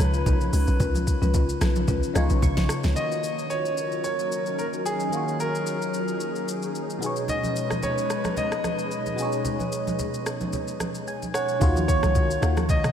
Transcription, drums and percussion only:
0.14 shaker medium
0.26 kick loud
0.26 low conga medium
0.26 shaker medium
0.41 high conga medium
0.41 shaker soft
0.53 open hi-hat medium
0.53 shaker loud
0.67 shaker medium
0.80 kick loud
0.80 low conga medium
0.80 shaker medium
0.95 high conga medium
0.95 shaker medium
1.07 kick loud
1.07 shaker loud
1.23 high conga medium
1.23 shaker soft
1.34 kick loud
1.34 low conga medium
1.34 shaker medium
1.49 shaker medium
1.61 cross-stick loud
1.61 snare medium
1.61 shaker medium
1.76 high conga medium
1.76 shaker soft
1.88 kick loud
1.88 low conga medium
1.88 shaker medium
2.03 shaker soft
2.15 cross-stick medium
2.15 high conga medium
2.15 shaker loud
2.30 shaker medium
2.42 kick loud
2.42 low conga medium
2.42 shaker medium
2.57 snare medium
2.57 high conga medium
2.57 shaker soft
2.69 cross-stick loud
2.69 shaker loud
2.84 snare medium
2.84 shaker medium
2.96 shaker medium
3.12 shaker soft
3.23 shaker medium
3.39 shaker soft
3.50 shaker medium
3.65 shaker medium
3.77 shaker medium
3.92 shaker soft
4.04 shaker medium
4.19 shaker soft
4.32 shaker medium
4.46 shaker soft
4.59 shaker medium
4.73 shaker soft
4.86 shaker medium
5.00 shaker soft
5.13 shaker medium
5.28 shaker soft
5.40 shaker medium
5.55 shaker soft
5.67 shaker medium
5.82 shaker medium
5.94 shaker medium
6.08 shaker soft
6.20 shaker medium
6.36 shaker soft
6.48 shaker medium
6.62 shaker soft
6.75 shaker medium
6.90 shaker soft
7.02 shaker medium
7.16 shaker soft
7.28 low conga medium
7.28 shaker medium
7.43 high conga medium
7.43 shaker medium
7.56 shaker medium
7.70 cross-stick medium
7.70 high conga medium
7.70 shaker soft
7.83 low conga medium
7.83 shaker medium
7.98 shaker medium
8.10 cross-stick medium
8.10 shaker medium
8.24 cross-stick medium
8.24 high conga medium
8.24 shaker soft
8.37 low conga medium
8.37 shaker medium
8.52 cross-stick medium
8.52 shaker soft
8.64 cross-stick medium
8.64 high conga medium
8.64 shaker medium
8.79 shaker soft
8.91 shaker medium
9.06 high conga medium
9.06 shaker soft
9.18 shaker loud
9.32 shaker medium
9.45 low conga medium
9.45 shaker medium
9.60 high conga medium
9.60 shaker soft
9.72 shaker medium
9.87 high conga medium
9.87 shaker soft
9.99 low conga medium
9.99 shaker medium
10.14 shaker medium
10.26 cross-stick medium
10.26 shaker medium
10.41 high conga medium
10.41 shaker soft
10.53 low conga medium
10.53 shaker medium
10.68 shaker soft
10.80 cross-stick medium
10.80 high conga medium
10.80 shaker medium
10.95 shaker soft
11.08 shaker medium
11.22 high conga medium
11.22 shaker soft
11.34 cross-stick medium
11.34 shaker medium
11.49 shaker soft
11.61 kick loud
11.61 low conga medium
11.61 shaker medium
11.76 high conga medium
11.76 shaker medium
11.88 kick loud
11.88 shaker loud
12.03 cross-stick loud
12.03 high conga medium
12.03 shaker medium
12.15 kick loud
12.15 low conga medium
12.15 shaker medium
12.31 shaker medium
12.43 cross-stick loud
12.43 shaker medium
12.57 cross-stick medium
12.57 high conga medium
12.57 shaker soft
12.69 kick loud
12.69 low conga medium
12.69 shaker medium
12.84 cross-stick loud
12.84 mid tom medium
12.84 shaker medium

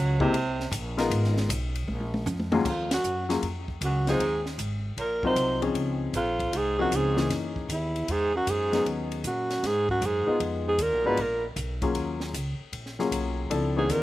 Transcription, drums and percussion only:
0.20 kick medium
0.33 kick soft
0.33 ride medium
0.60 snare soft
0.72 kick soft
0.72 hi-hat pedal medium
0.72 ride medium
0.98 snare medium
0.98 ride medium
1.11 kick soft
1.11 ride medium
1.24 snare soft
1.37 snare medium
1.49 kick soft
1.49 hi-hat pedal medium
1.49 ride medium
1.75 ride medium
1.88 mid tom medium
2.01 mid tom medium
2.14 mid tom medium
2.26 hi-hat pedal medium
2.26 high tom medium
2.40 mid tom medium
2.52 mid tom loud
2.65 kick medium
2.65 crash medium
2.91 snare medium
2.91 ride medium
3.04 hi-hat pedal medium
3.30 snare medium
3.30 ride soft
3.42 kick soft
3.42 ride medium
3.68 kick medium
3.81 kick soft
3.81 hi-hat pedal medium
3.81 ride medium
4.07 snare soft
4.07 ride soft
4.20 kick soft
4.20 ride medium
4.46 snare soft
4.59 kick soft
4.59 hi-hat pedal medium
4.59 ride medium
4.97 kick soft
4.97 ride medium
5.23 kick medium
5.36 kick soft
5.36 hi-hat pedal medium
5.36 ride medium
5.62 ride soft
5.75 kick soft
5.75 ride medium
6.14 kick soft
6.14 hi-hat pedal medium
6.14 ride medium
6.39 kick medium
6.39 ride soft
6.53 kick soft
6.53 ride medium
6.91 kick soft
6.91 hi-hat pedal medium
6.91 ride medium
7.17 snare medium
7.30 kick soft
7.30 snare soft
7.30 ride medium
7.56 kick medium
7.69 kick soft
7.69 hi-hat pedal medium
7.69 ride medium
7.96 ride soft
8.08 kick soft
8.08 ride medium
8.47 kick soft
8.47 hi-hat pedal medium
8.47 ride medium
8.73 snare soft
8.73 ride soft
8.86 kick soft
8.86 ride medium
9.12 ride soft
9.24 kick soft
9.24 hi-hat pedal medium
9.24 ride medium
9.50 snare soft
9.50 ride soft
9.63 kick soft
9.63 snare soft
9.63 ride medium
9.89 kick soft
10.02 kick soft
10.02 hi-hat pedal medium
10.02 ride medium
10.40 kick soft
10.40 ride medium
10.79 kick soft
10.79 hi-hat pedal medium
10.79 ride medium
11.17 kick soft
11.17 ride medium
11.56 kick soft
11.56 hi-hat pedal medium
11.56 ride medium
11.82 kick medium
11.82 ride soft
11.95 kick soft
11.95 ride medium
12.20 snare soft
12.34 kick soft
12.34 hi-hat pedal medium
12.34 ride medium
12.73 kick soft
12.73 ride medium
12.86 snare soft
12.99 snare soft
13.12 kick soft
13.12 hi-hat pedal medium
13.12 ride medium
13.51 kick soft
13.51 ride medium
13.89 kick soft
13.89 hi-hat pedal medium
13.89 ride medium

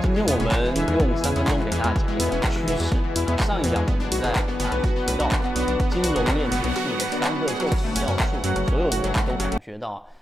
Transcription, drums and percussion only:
0.03 kick loud
0.03 cross-stick medium
0.03 closed hi-hat soft
0.03 ride medium
0.16 snare soft
0.27 open hi-hat loud
0.27 ride medium
0.40 snare medium
0.40 closed hi-hat soft
0.51 kick loud
0.51 snare loud
0.51 clap loud
0.51 closed hi-hat soft
0.64 snare medium
0.75 snare soft
0.75 open hi-hat medium
0.75 ride medium
0.88 cross-stick medium
0.88 closed hi-hat soft
1.00 kick loud
1.00 closed hi-hat soft
1.00 ride loud
1.24 open hi-hat loud
1.24 ride medium
1.36 snare medium
1.36 closed hi-hat soft
1.48 kick loud
1.48 snare loud
1.48 clap loud
1.48 closed hi-hat soft
1.60 clap soft
1.72 cross-stick medium
1.72 open hi-hat medium
1.72 ride medium
1.84 closed hi-hat soft
1.95 kick loud
1.95 closed hi-hat soft
1.95 ride medium
2.19 open hi-hat loud
2.19 ride medium
2.32 snare soft
2.32 closed hi-hat soft
2.44 kick loud
2.44 snare loud
2.44 clap loud
2.44 closed hi-hat soft
2.44 ride medium
2.56 cross-stick medium
2.68 open hi-hat medium
2.68 ride medium
2.80 closed hi-hat soft
2.92 kick loud
2.92 closed hi-hat soft
2.92 ride medium
3.16 open hi-hat loud
3.16 ride medium
3.28 closed hi-hat soft
3.28 ride soft
3.40 kick loud
3.40 cross-stick medium
3.40 snare loud
3.40 clap loud
3.40 closed hi-hat soft
3.64 open hi-hat medium
3.64 ride medium
3.76 closed hi-hat soft
3.88 kick loud
3.88 closed hi-hat soft
3.88 ride medium
4.00 snare soft
4.11 open hi-hat loud
4.11 ride medium
4.24 cross-stick medium
4.24 snare medium
4.24 closed hi-hat soft
4.35 kick loud
4.35 snare loud
4.35 clap loud
4.35 closed hi-hat soft
4.47 snare medium
4.60 open hi-hat medium
4.60 ride medium
4.72 closed hi-hat soft
4.83 kick loud
4.83 closed hi-hat soft
4.83 ride medium
5.08 cross-stick medium
5.08 open hi-hat loud
5.08 ride medium
5.20 closed hi-hat soft
5.31 kick loud
5.31 snare loud
5.31 clap loud
5.31 closed hi-hat soft
5.44 clap soft
5.56 open hi-hat medium
5.56 ride medium
5.68 closed hi-hat soft
5.80 kick loud
5.80 closed hi-hat soft
5.80 ride medium
5.92 cross-stick medium
6.03 open hi-hat loud
6.03 ride medium
6.16 snare soft
6.16 closed hi-hat soft
6.28 kick loud
6.28 snare loud
6.28 clap loud
6.28 closed hi-hat soft
6.28 ride medium
6.51 snare loud
6.51 open hi-hat medium
6.51 ride medium
6.64 snare soft
6.64 closed hi-hat soft
6.76 cross-stick medium
6.76 snare soft
6.76 closed hi-hat soft
6.76 ride medium
7.00 open hi-hat loud
7.00 ride medium
7.12 closed hi-hat soft
7.24 snare loud
7.24 clap loud
7.24 closed hi-hat soft
7.24 ride medium
7.48 snare loud
7.48 open hi-hat medium
7.48 ride medium
7.54 snare medium
7.54 ride medium
7.60 cross-stick medium
7.60 snare medium
7.60 closed hi-hat soft
7.60 ride medium
7.66 snare loud
7.66 ride medium
7.72 kick loud
7.72 cross-stick medium
7.72 closed hi-hat soft
7.72 crash medium
7.72 ride medium
7.84 snare soft
7.96 open hi-hat loud
7.96 ride medium
8.08 snare medium
8.08 closed hi-hat soft
8.20 kick loud
8.20 snare loud
8.20 clap loud
8.20 closed hi-hat soft
8.32 snare medium
8.44 snare medium
8.44 open hi-hat medium
8.44 ride medium
8.56 cross-stick medium
8.56 closed hi-hat soft
8.67 kick loud
8.67 closed hi-hat soft
8.67 ride medium
8.92 open hi-hat loud
8.92 ride medium
9.04 snare soft
9.04 closed hi-hat soft
9.16 kick loud
9.16 snare loud
9.16 clap loud
9.16 closed hi-hat soft
9.28 clap soft
9.40 cross-stick medium
9.40 open hi-hat medium
9.40 ride medium
9.52 closed hi-hat soft

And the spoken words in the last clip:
今天我们用三分钟给大家讲一讲趋势啊。上一讲我们在给大家去提到了金融炼金术的三个构成要素，所有人都感觉到